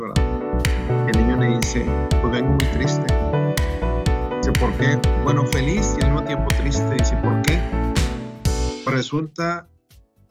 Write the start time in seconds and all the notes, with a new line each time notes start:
0.16 B1 D3 A3 B3 D4 F#4 A4, kick
0.40 B3 D4 F#4 A4
0.53 B1
0.65 B3 D4 F#4 A4, finger snap, kick
0.77 B1
0.89 B2 B3 D4 F#4 A4
1.13 B3 D4 F#4 A4, kick
1.26 B1
1.38 B2 B3 D4 F#4 A4
1.62 B1 B3 D4 F#4 A4, finger snap, kick
1.87 C#2 B3 D4 F#4 A4
2.11 D2 E3 F#3 D4 E4 F#4 A4, kick
2.35 D4 E4 F#4 A4
2.48 D2
2.60 D4 E4 F#4 A4, finger snap, kick
2.72 D2
2.84 D3 D4 E4 F#4 A4
3.08 D4 E4 F#4 A4, kick
3.21 D2
3.33 D3 D4 E4 F#4 B4
3.57 D2 D4 E4 F#4 B4, finger snap, kick
3.81 A#1 D4 E4 F#4 B4
4.06 B1 D3 A3 B3 D4 F#4 A4, kick
4.30 B3 D4 F#4 B4
4.43 B1
4.55 B3 D4 F#4 A4, finger snap, kick
4.67 B1
4.79 B2 B3 D4 F#4 A4
5.03 B3 D4 F#4 A4, kick
5.16 B1
5.28 B2 B3 D4 F#4 B4
5.52 B1 B3 D4 F#4 B4, finger snap, kick
5.77 G#1 B3 D4 F#4 A4
6.01 A1 E3 A3 C#4 E4 A4, kick
6.25 A3 C#4 E4 A4
6.38 A1
6.50 A3 C#4 E4 A4, finger snap, kick
6.62 A1
6.74 A2 A3 C#4 E4 A4
6.99 A3 C#4 E4 A4, kick
7.11 A1
7.23 A2 A3 C#4 E4 G4
7.47 A1 A3 C#4 E4 G4, finger snap, kick
7.72 A#1 A3 C#4 E4 A4
7.96 B1 B2 A3 B3 D4 F#4 A4, kick, snare
8.45 B1 B3 D4 F#4 A4, kick, crash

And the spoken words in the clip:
verdad? El niño le dice, pues vengo muy triste. Dice, ¿por qué? Bueno, feliz y al mismo tiempo triste. Dice, ¿por qué? Resulta